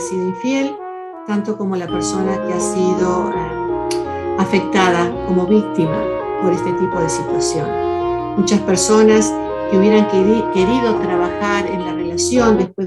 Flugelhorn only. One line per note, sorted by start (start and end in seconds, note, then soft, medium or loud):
0.06 0.62 A#4 medium
0.60 0.78 G#4 medium
0.78 1.15 F#4 medium
1.13 1.69 E4 medium
1.90 2.26 G#4 medium
2.24 2.62 C5 medium
2.61 3.00 G#4 medium
2.98 3.70 A#4 medium
3.69 4.04 G#4 medium
4.05 4.42 G#4 medium
4.41 4.76 A#4 medium
5.49 5.87 A#4 medium
5.85 6.22 C#5 loud
6.21 6.58 G#4 medium
6.56 7.25 A#4 medium
7.25 7.60 G#4 medium
7.65 8.02 G#4 medium
8.00 8.37 A#4 medium
9.12 9.51 G#4 medium
9.49 9.86 C5 medium
9.84 10.22 G#4 medium
10.20 10.95 A#4 medium
10.94 11.27 G#4 medium
11.28 11.66 G#4 medium
11.64 12.00 A#4 medium